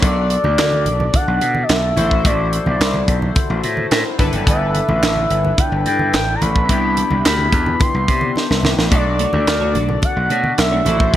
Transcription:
0.02 B1 D4 F#4 A4 D5, kick, closed hi-hat, muted conga
0.30 closed hi-hat
0.44 D2, high conga
0.58 D2, snare, clap, closed hi-hat, muted conga
0.72 high conga
0.86 B1, closed hi-hat
1.00 high conga, low conga
1.13 F#5, kick, closed hi-hat, muted conga, high conga
1.28 B1
1.41 B2, closed hi-hat, muted conga
1.55 high conga
1.63 D#5
1.69 B1 E5, snare, clap, closed hi-hat
1.96 A1 E4 F#4 A4 C5, closed hi-hat, high conga, low conga
2.11 kick
2.25 A1 D5, kick, closed hi-hat
2.53 closed hi-hat
2.66 B1 D5, high conga
2.80 C2, snare, clap, closed hi-hat
2.94 high conga
3.08 B1, kick, closed hi-hat
3.22 high conga, low conga
3.36 kick, closed hi-hat, high conga
3.50 A1
3.64 A2, closed hi-hat, muted conga
3.77 high conga
3.91 A2, snare, clap, closed hi-hat
4.18 G1 D4 E4 A4 B4, kick, closed hi-hat, muted conga, high conga, low conga
4.33 F#1, closed hi-hat
4.47 G1 E5, kick, closed hi-hat, muted conga
4.75 closed hi-hat, muted conga
4.88 A1, high conga
5.03 A1, snare, clap, closed hi-hat, muted conga
5.16 high conga
5.30 G1, closed hi-hat
5.45 high conga, low conga
5.58 G5, kick, closed hi-hat, high conga
5.72 G1
5.86 G2 G5, closed hi-hat, muted conga
5.99 high conga
6.13 A1 G5, snare, clap, closed hi-hat
6.35 A#5
6.41 A1 B5, closed hi-hat, muted conga, high conga, low conga
6.56 kick
6.69 C2 B3 D4 E4 G4, kick, closed hi-hat
6.97 closed hi-hat, muted conga
7.11 C2, high conga
7.25 D2 B5, snare, clap, closed hi-hat
7.38 high conga
7.52 E2, kick, closed hi-hat, muted conga
7.66 high conga, low conga
7.80 C6, kick, closed hi-hat, muted conga, high conga
7.94 C2
8.08 C3, kick, closed hi-hat
8.21 high conga
8.36 snare, muted conga
8.50 C2, snare
8.63 C2, snare, high conga, low conga
8.78 A1, snare
8.91 B1 A3 D4 F#4 A4 C#5 D5, kick, closed hi-hat
9.19 A3 D4 F#4 C#5, closed hi-hat
9.33 D2 A3 D4 F#4 C#5, high conga
9.47 D2, muted clean electric guitar stroke, snare, clap, closed hi-hat
9.60 A3 D4 F#4 C#5, high conga
9.74 B1 A3 D4 F#4 D5, closed hi-hat, muted conga
9.88 muted clean electric guitar stroke, high conga, low conga
10.02 F#5, muted clean electric guitar stroke, kick, closed hi-hat, high conga
10.16 B1, muted clean electric guitar stroke
10.30 B2 A3 D4 F#4 C#5, closed hi-hat
10.44 muted clean electric guitar stroke, high conga
10.58 B1 E5, muted clean electric guitar stroke, snare, clap, closed hi-hat
10.71 A3 D4 F#4 C#5
10.85 A1 C4 E4 F#4 A4 C5 D5, closed hi-hat, muted conga, high conga, low conga
10.99 muted clean electric guitar stroke, kick
11.13 C4

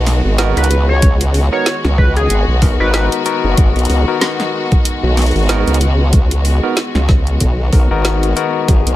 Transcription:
Already playing: B1 D#3 G#3 B3 D#4 F#4 A#4, downlifter
0.07 snare, open hi-hat
0.25 G#1
0.38 B3 D#4 F#4 A#4, snare, closed hi-hat
0.57 C#2 B4, closed hi-hat
0.64 closed hi-hat
0.71 closed hi-hat
0.89 C#5
1.02 kick, closed hi-hat
1.21 closed hi-hat
1.34 open hi-hat
1.52 B3 D#4 F#4 A#4 C#5
1.66 snare, closed hi-hat
1.85 C#2, snare
1.98 B4, kick
2.16 G#4, closed hi-hat
2.30 G#1, closed hi-hat
2.48 B1
2.62 B3 D#4 F#4 A#4, kick, open hi-hat
2.80 G#1 B3 D#4 F#4 A#4 B4
2.94 B4, snare, closed hi-hat
3.12 closed hi-hat
3.26 B3 D#4 F#4 A#4, closed hi-hat
3.44 F#1
3.57 G#1, kick, closed hi-hat
3.76 B1, closed hi-hat
3.79 closed hi-hat
3.85 closed hi-hat
3.89 C#2, open hi-hat
4.08 B3 D#4 F#4 A#4
4.21 snare, closed hi-hat
4.40 snare
4.72 kick, closed hi-hat
4.85 closed hi-hat
5.03 B1
5.17 snare, open hi-hat
5.22 open hi-hat
5.26 open hi-hat
5.31 open hi-hat
5.35 G#1, open hi-hat
5.39 open hi-hat
5.43 open hi-hat
5.46 B3 D#4 F#4 A#4, snare, closed hi-hat, open hi-hat
5.67 C#2, closed hi-hat
5.74 closed hi-hat
5.81 closed hi-hat
6.13 kick, closed hi-hat
6.31 closed hi-hat
6.45 open hi-hat
6.63 B3 D#4 F#4 A#4
6.77 snare, closed hi-hat
6.95 C#2, snare
7.09 kick, snare
7.27 closed hi-hat
7.40 B1, kick, closed hi-hat
7.73 B1 B3 D#4 F#4 A#4, kick, open hi-hat
7.91 G#1 B3 D#4 F#4 A#4
8.05 snare, closed hi-hat
8.23 closed hi-hat
8.36 B3 D#4 F#4 A#4, closed hi-hat
8.68 G#1 G#4, kick, closed hi-hat
8.86 B1, closed hi-hat

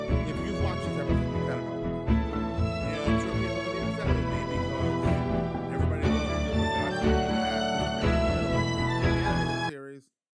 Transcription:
0.09 E1 E2 B2 E3 G#3 B3 E4 G#4 C#5 E5 C#6, taiko
0.34 E1 E2 F#3 D4
0.59 E1 E2 G#3 E4, taiko low
0.84 E1 E2 E3 B3
1.08 E1 E2 G#3 E4 B4 B5, taiko
1.34 E1 E2 F#3 D4
1.83 E1 E2 E3 B3
2.07 A1 A2 A3 E4 A4 A5, taiko
2.33 A1 A2 G3 D4 E5 E6
2.57 A1 A2 A3 E4 E5 E6, taiko low
2.82 A1 A2 E3 C#4
2.94 D5 D6
3.06 A1 A2 A3 E4 C#5 C#6, taiko
3.31 A1 A2 G3 D4
3.80 A1 A2 E3 C#4
4.05 E1 E2 B2 E3 G3 B3 E4 G4 B4 B5, taiko
4.30 E1 E2 F#3 D4
4.55 E1 E2 G3 E4, taiko low
4.80 E1 E2 E3 B3
5.04 E1 E2 G3 E4 G4 G5, taiko
5.30 E1 E2 F#3 D4, taiko high
5.55 G5, taiko high
5.79 E1 E2 E3 B3, taiko low
6.03 D2 A2 F#3 A3 D4 F#4 A4 D5 D6, taiko
6.29 D2 G3 E4
6.54 D2 A3 F#4 A5 A6, taiko low
6.78 D2 F#3 D4
6.91 G5 G6
7.03 D2 A3 F#4 F#5 F#6, taiko
7.28 D2 G3 E4
7.54 E5
7.78 D2 F#3 D4
8.02 E1 E2 B2 E3 G#3 B3 E4 E5 E6, taiko
8.27 E1 E2 F#3 D4 E5
8.52 E1 E2 G#3 E4 B5 B6, taiko low
8.78 E1 E2 E3 B3
8.90 A5 A6
9.02 E1 E2 G#3 E4 G#5 G#6, taiko
9.26 E1 E2 F#3 D4 G#5

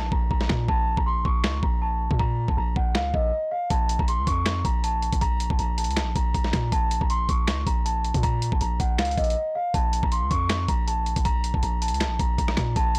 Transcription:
Already playing: downlifter
0.00 A#1
0.12 A#1 A#5, kick
0.31 A#1 A#5, kick
0.41 snare
0.49 A#2, finger snap, kick, snare
0.68 A#1 A5, kick
0.97 A#1 A#5, kick
1.06 C6
1.25 A#1 C#6, kick
1.44 C#2, finger snap, snare
1.63 A#1 A#5, kick
1.82 A5
2.11 A#2, kick
2.19 A#5, kick
2.48 A#1 A5, kick
2.57 A#1 A#5
2.76 A#1 F#5, kick
2.95 C#2 F5, finger snap, snare
3.14 A#1 D#5, kick
3.51 F5
3.70 A#1 A5, kick, closed hi-hat
3.89 closed hi-hat
3.99 A#1 A#5, kick
4.08 C6, closed hi-hat
4.18 C#2
4.27 F2 C#6, kick, closed hi-hat
4.46 finger snap, snare, closed hi-hat
4.65 A#1 A#5, kick, closed hi-hat
4.84 A5, closed hi-hat
5.02 closed hi-hat
5.12 A#1, kick, closed hi-hat
5.21 A#5, kick, closed hi-hat
5.40 closed hi-hat
5.50 A#1 A5, kick
5.59 A#1 A#5, closed hi-hat
5.78 A5, closed hi-hat
5.84 C#2, closed hi-hat
5.91 closed hi-hat
5.96 finger snap, snare, closed hi-hat
6.02 A#1
6.16 A#1 A#5, kick, closed hi-hat
6.34 A#1 A#5, kick, closed hi-hat
6.44 snare
6.53 A#2, finger snap, kick, snare, closed hi-hat
6.72 A#1 A5, kick, closed hi-hat
6.91 closed hi-hat
7.01 A#1 A#5, kick
7.10 C6, closed hi-hat
7.29 A#1 C#6, kick, closed hi-hat
7.47 C#2, finger snap, snare, closed hi-hat
7.67 A#1 A#5, kick, closed hi-hat
7.85 A5, closed hi-hat
8.04 closed hi-hat
8.14 A#2, kick, closed hi-hat
8.23 A#5, kick, closed hi-hat
8.42 closed hi-hat
8.52 A#1 A5, kick
8.61 A#1 A#5, closed hi-hat
8.80 A#1 F#5, kick, closed hi-hat
8.98 C#2 F5, finger snap, snare, closed hi-hat
9.05 closed hi-hat
9.11 closed hi-hat
9.17 A#1 D#5, kick, closed hi-hat
9.24 closed hi-hat
9.30 closed hi-hat
9.55 F5
9.74 A#1 A5, kick, closed hi-hat
9.93 closed hi-hat
10.03 A#1 A#5, kick
10.12 C6, closed hi-hat
10.22 C#2
10.31 F2 C#6, kick, closed hi-hat
10.49 finger snap, snare, closed hi-hat
10.68 A#1 A#5, kick, closed hi-hat
10.87 A5, closed hi-hat
11.06 closed hi-hat
11.16 A#1, kick, closed hi-hat
11.25 A#5, kick, closed hi-hat
11.44 closed hi-hat
11.54 A#1 A5, kick
11.63 A#1 A#5, closed hi-hat
11.82 A5, closed hi-hat
11.88 C#2, closed hi-hat
11.94 closed hi-hat
12.00 finger snap, snare, closed hi-hat
12.06 A#1
12.19 A#1 A#5, kick, closed hi-hat
12.38 A#1 A#5, kick, closed hi-hat
12.48 cross-stick, snare
12.57 A#2, finger snap, kick, cross-stick, snare, closed hi-hat
12.76 A#1 A5, kick, closed hi-hat
12.95 closed hi-hat

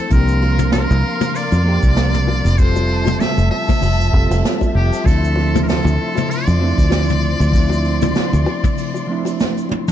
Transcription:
Already playing: A4
0.10 C2 F3 A#3 C4 D4 A#4 F5 C6, kick, open hi-hat, shaker
0.15 G4
0.28 shaker
0.42 open hi-hat, high bongo
0.59 mid tom, open hi-hat, shaker
0.72 A#4, snare, open hi-hat, high bongo, shaker
0.91 C2, shaker
1.21 mid tom, open hi-hat, high bongo, shaker
1.36 D5, open hi-hat, shaker
1.52 F2, high bongo, shaker
1.64 F3 A#3 C4 D4
1.68 G4
1.83 C2, kick, open hi-hat, shaker
1.97 snare, open hi-hat, high bongo, shaker
2.14 mid tom, shaker
2.27 high bongo
2.45 F1, open hi-hat, shaker
2.58 F3 G3 C4 F4 C5 E5 A5, kick, open hi-hat, shaker
2.62 A4
2.76 high bongo, shaker
2.89 open hi-hat
3.05 mid tom, open hi-hat, high bongo, shaker
3.20 E5, snare, open hi-hat, shaker
3.38 F1, shaker
3.51 E5, high bongo
3.69 kick, mid tom, open hi-hat, shaker
3.82 F1, open hi-hat, high bongo, shaker
4.01 shaker
4.11 F1 G3 C4, kick
4.16 F4 A4
4.30 F1, open hi-hat, high bongo, shaker
4.45 snare, open hi-hat, shaker
4.61 kick, high bongo, shaker
4.75 F1 G4
4.93 open hi-hat, shaker
5.04 D2 F3 A3 C4 A4 C6, kick, open hi-hat, high bongo, shaker
5.08 D4 E4
5.25 shaker
5.36 open hi-hat, high bongo
5.55 mid tom, open hi-hat, shaker
5.63 A#4
5.68 A4, snare, open hi-hat, shaker
5.85 D2, high bongo, shaker
6.15 mid tom, open hi-hat, high bongo, shaker
6.30 D5, open hi-hat, shaker
6.48 F2, shaker
6.59 F3 A3 C4 D4, high bongo
6.64 E4
6.78 D2, kick, open hi-hat, shaker
6.90 snare, open hi-hat, high bongo, shaker
7.09 mid tom, shaker
7.40 D2, open hi-hat, high bongo, shaker
7.51 F3 A3 C4 D4, kick, open hi-hat, shaker
7.57 E4
7.70 high bongo, shaker
7.84 open hi-hat
8.02 mid tom, open hi-hat, shaker
8.15 snare, open hi-hat, high bongo, shaker
8.33 D2, shaker
8.46 open hi-hat, high bongo
8.64 kick, mid tom, open hi-hat, shaker
8.78 open hi-hat, shaker
8.94 high bongo, shaker
9.07 F3 A3 C4 D4
9.12 E4
9.25 open hi-hat, high bongo, shaker
9.40 snare, open hi-hat, shaker
9.58 shaker
9.69 high tom, high bongo
9.88 open hi-hat, mid tom, shaker

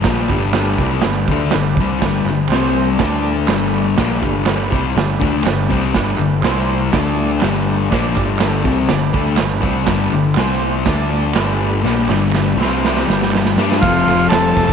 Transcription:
0.04 A#1 A#2 F3 A#3 D4 B4, kick, snare, open hi-hat
0.09 G4
0.29 G1 G2 D3 G3, kick, clap
0.53 D4 G4 B4, snare, clap, open hi-hat
0.78 C2 C3 G3, kick
0.83 C4
1.02 G1 G2 D3 D4 G4 B4, snare, open hi-hat
1.27 D2 D3 A3, kick
1.31 D4
1.50 G1 D4 G4 B4, snare, clap, open hi-hat
1.54 G2 D3
1.77 C2 C3 G3, kick
1.82 C4
1.99 G1 D4 G4 B4, kick, snare, open hi-hat
2.03 G2 D3 G3
2.25 G1, clap
2.29 G2 D3
2.48 C2 C4 G4 C5, clap
2.52 C3 G3 C4, snare, open hi-hat
2.93 D4 A4 D5
2.99 D2 D3 A3 D4, kick, snare, open hi-hat
3.46 G1 G2 D3 G3 D4 G4 B4, snare, clap, open hi-hat
3.96 A#1 A#2 F3 D4 G4 B4, kick, snare, open hi-hat
4.00 A#3
4.21 G1 G2 D3 G3, kick
4.42 D4 G4 B4, snare, clap, open hi-hat
4.71 C2 C3 G3 C4, kick
4.95 G1 G2 D3 D4 G4 B4, snare, open hi-hat
5.20 D2 D3 A3 D4, kick
5.42 G1 G2 D3 D4 G4 B4, clap
5.47 snare, open hi-hat
5.69 C2 C3 G3 C4, kick
5.93 G1 G2 D3 G3 D4, kick, snare, open hi-hat
5.98 G4 B4
6.18 G1 G2 D3, clap
6.40 C2 C3 C4 G4 C5, clap
6.44 G3 C4, snare, open hi-hat
6.91 D2 D3 A3 D4 A4 D5, kick, snare, open hi-hat
7.36 D4 G4 B4
7.41 G1 G2 D3 G3, snare, clap, open hi-hat
7.89 A#1 A#2 F3 A#3 D4 G4 D5, kick, snare, open hi-hat
8.16 G1 G2 D3 G3, kick, clap
8.38 D4 G4 A4, snare, clap, open hi-hat
8.64 C2 C3 G3 C4, kick
8.86 G2 D3 D4 G4 B4, snare, open hi-hat
8.91 G1
9.13 D2 D3 A3 D4, kick
9.37 G1 G2 D3 D4 G4 B4, snare, clap, open hi-hat
9.61 C2 C3 G3 C4, kick
9.83 G2 D4 G4 B4, snare, open hi-hat
9.87 G1 D3 G3, kick
10.11 G1 G2 D3, clap
10.33 C4 G4 C5, clap
10.37 C2 C3 G3 C4, snare, open hi-hat
10.85 D2 D3 A3 D4 A4 D5, kick, snare, open hi-hat
11.33 G1 G2 D3 G3 D4 G4 B4, snare, clap, open hi-hat
11.82 A#1 A#2 F3 A#3 D4 G4 B4, snare
12.08 G1 G2 D3 G3, snare, clap
12.33 D4 G4 B4, snare, clap
12.56 C2 C3 G3 C4 C5 E5
12.60 G4, snare
12.68 F5
12.84 G5, snare
12.97 snare
13.05 G1 G2 D3 G3 D4 G4 B4
13.10 snare
13.22 snare
13.31 A5, snare, clap
13.45 snare
13.56 G2 G3 D4 G4, snare
13.72 snare
13.78 F2 F4 A4 C5
13.82 F1 C3 F3, kick, crash
14.07 F1, ride
14.25 F4 A4 C5
14.31 F1, snare, clap, ride
14.56 F1, kick, ride
14.69 kick

